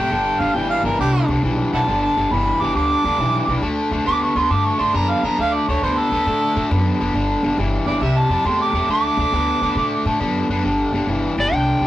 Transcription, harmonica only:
0.00 0.41 G5 medium
0.40 0.56 F5 medium
0.54 0.69 G5 medium
0.70 0.84 F5 medium
0.84 0.98 A#4 medium
1.00 1.28 G4 medium
1.73 1.79 E5 medium
1.73 1.81 F#5 medium
1.73 2.01 A5 medium
2.03 2.34 A5 medium
2.33 2.63 B5 medium
2.62 2.75 D6 medium
2.76 3.61 D6 loud
4.08 4.22 D6 loud
4.23 4.40 C#6 medium
4.38 4.53 C6 medium
4.52 4.67 D6 medium
4.65 4.82 C#6 medium
4.80 4.96 C6 medium
4.95 5.12 A#5 medium
5.11 5.26 F5 medium
5.25 5.39 A#5 medium
5.41 5.55 F5 loud
5.54 5.67 D5 medium
5.68 5.82 C#5 medium
5.83 5.99 C5 medium
5.98 6.83 A4 loud
7.87 8.04 D5 medium
8.02 8.19 E5 medium
8.18 8.48 A5 medium
8.47 8.60 C6 medium
8.61 8.89 D6 medium
8.91 10.17 D6 loud

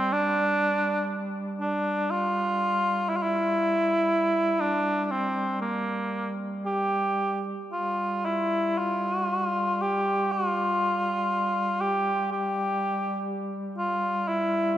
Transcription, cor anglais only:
0.00 0.14 C4 medium
0.13 1.12 D4 loud
1.61 2.13 D4 medium
2.11 3.11 F4 medium
3.09 3.19 E4 medium
3.17 3.24 F4 medium
3.23 4.62 E4 medium
4.60 5.05 D4 medium
5.05 5.12 D4 medium
5.11 5.61 C4 medium
5.61 6.33 A#3 medium
6.66 7.41 G4 medium
7.73 8.27 F4 medium
8.25 8.80 E4 medium
8.78 9.83 F4 medium
9.82 10.33 G4 medium
10.32 11.82 F4 medium
11.81 12.30 G4 medium
12.32 13.26 G4 medium
13.78 14.30 F4 medium
14.28 14.77 E4 medium

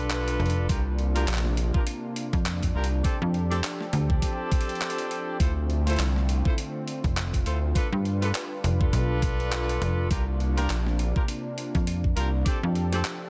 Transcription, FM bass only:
0.00 0.38 B1 medium
0.40 0.67 F1 loud
2.33 2.73 F2 medium
3.22 3.62 F2 loud
3.93 4.20 D2 medium
7.04 7.44 F1 medium
7.92 8.32 G2 loud
8.64 8.91 F1 loud
8.93 9.79 B1 loud
9.82 10.09 F1 loud
11.75 12.15 F2 medium
12.63 13.03 F2 loud

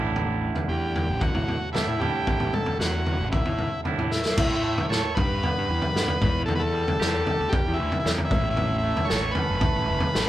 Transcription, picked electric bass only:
0.00 0.50 A1 medium
0.68 1.10 E2 medium
1.08 1.28 A1 medium
1.34 1.54 A2 medium
1.87 2.07 A2 medium
2.27 2.47 A1 medium
2.79 3.21 E2 medium
3.19 3.39 A1 medium
3.46 3.66 A2 medium
3.98 4.18 A2 medium
4.38 4.78 A2 loud
4.90 5.00 A2 medium
5.17 5.47 G2 medium
5.57 5.67 G2 medium
5.70 5.79 E2 medium
5.96 6.05 G2 loud
6.22 6.82 E2 loud
7.00 7.20 E2 medium
7.40 7.50 D2 medium
7.67 7.76 E2 medium
7.80 7.89 D2 medium
8.05 8.15 E2 loud
8.31 8.91 A1 loud
9.11 9.30 A1 medium
9.49 9.59 F#1 medium
9.76 9.85 A1 medium
9.89 9.98 F#1 loud
10.15 10.28 A1 loud

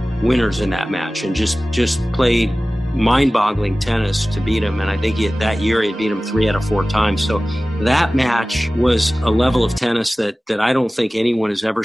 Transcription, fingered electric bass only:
0.00 0.71 A#1 medium
1.36 1.96 D#2 medium
1.98 3.21 A#1 medium
3.55 3.82 G#1 medium
3.86 4.46 G#1 medium
4.48 5.71 D#2 medium
6.36 6.96 G#1 medium
6.98 8.20 D#2 medium
8.55 8.82 D#2 medium
8.86 9.46 D#2 medium
9.48 9.78 A#1 medium

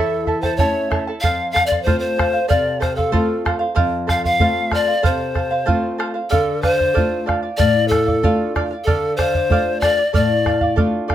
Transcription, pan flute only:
0.00 0.41 A4 medium
0.41 0.58 C5 medium
0.56 1.05 C#5 loud
1.20 1.50 F5 loud
1.51 1.66 F5 loud
1.66 1.82 D5 medium
1.82 1.99 C5 medium
1.99 2.50 C5 loud
2.48 2.80 D5 medium
2.81 2.97 C5 medium
2.96 3.44 A4 medium
4.10 4.24 F5 medium
4.25 4.76 F5 loud
4.74 5.07 D5 medium
5.05 6.00 C5 medium
6.30 6.60 A4 medium
6.62 7.22 C5 loud
7.57 7.89 D5 loud
7.88 8.53 A4 medium
8.84 9.14 A4 medium
9.17 9.82 C5 medium
9.81 10.12 D5 loud
10.15 10.73 D5 medium

